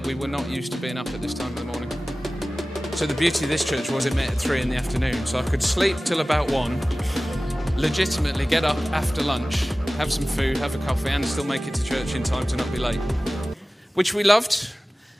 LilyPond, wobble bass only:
\new Staff \with { instrumentName = "Wobble bass" } { \clef bass \time 4/4 \key d \minor \tempo 4 = 177 d,4. r4. f,,8 d,8 | d,4. f,,4. d,4~ | d,4. d,4. r4 | d,4. f,,4. d,4~ |
d,4. r4. f,,8 d,8 | d,4. f,,4. d,4~ | d,4. d,2~ d,8 | d,4. f,,4. d,4~ |
d,4. r4. f,,8 d,8 | d,4. f,,4. d,4 | }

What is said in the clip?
We were not used to being up at this time of the morning. So the beauty of this church was it met at three in the afternoon. So I could sleep till about one, legitimately get up after lunch, have some food, have a coffee, and still make it to church in time to not be late, which we loved.